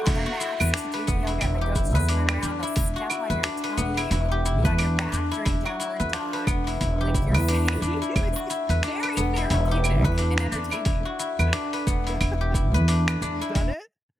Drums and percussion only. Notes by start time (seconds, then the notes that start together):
0.07 kick, open hi-hat, crash, cabasa
0.41 cabasa
0.60 cabasa, claves
0.74 finger snap, open hi-hat, cabasa
0.94 open hi-hat
1.08 kick, cabasa
1.27 open hi-hat, cabasa
1.41 kick, open hi-hat, cabasa, claves
1.75 kick, cabasa
1.96 cabasa
2.09 open hi-hat, cabasa
2.29 finger snap, open hi-hat, cabasa, claves
2.43 cabasa
2.63 cabasa
2.76 kick, open hi-hat, cabasa
3.10 cabasa, claves
3.31 cabasa
3.44 finger snap, open hi-hat, cabasa
3.64 open hi-hat
3.78 cabasa
3.97 open hi-hat, cabasa, claves
4.11 open hi-hat, cabasa
4.46 cabasa
4.65 kick, cabasa
4.79 open hi-hat, cabasa, claves
4.99 finger snap, open hi-hat, cabasa
5.13 cabasa
5.33 cabasa
5.46 kick, open hi-hat, cabasa
5.66 claves
5.80 cabasa
6.00 cabasa
6.13 finger snap, open hi-hat, cabasa
6.33 open hi-hat
6.47 kick, cabasa, claves
6.67 open hi-hat, cabasa
6.81 kick, open hi-hat, cabasa
7.14 kick, cabasa
7.34 cabasa, claves
7.48 open hi-hat, cabasa
7.68 finger snap, open hi-hat, cabasa
7.83 cabasa
8.03 cabasa
8.16 kick, open hi-hat, cabasa, claves
8.50 cabasa
8.69 open hi-hat, cabasa
8.83 finger snap, open hi-hat, cabasa
9.03 open hi-hat, claves
9.17 cabasa
9.36 open hi-hat, cabasa
9.50 open hi-hat, cabasa
9.84 cabasa, claves
10.04 kick, cabasa
10.18 open hi-hat, cabasa
10.38 finger snap, open hi-hat, cabasa
10.52 cabasa
10.71 cabasa, claves
10.85 kick, open hi-hat, cabasa
11.20 cabasa
11.39 cabasa, claves
11.53 finger snap, open hi-hat, cabasa
11.73 open hi-hat
11.87 kick, cabasa
12.07 open hi-hat, cabasa
12.21 kick, open hi-hat, cabasa, claves
12.54 kick, cabasa
12.75 cabasa
12.88 open hi-hat, cabasa
13.08 finger snap, open hi-hat, cabasa, claves
13.22 cabasa
13.42 cabasa
13.55 kick, open hi-hat, cabasa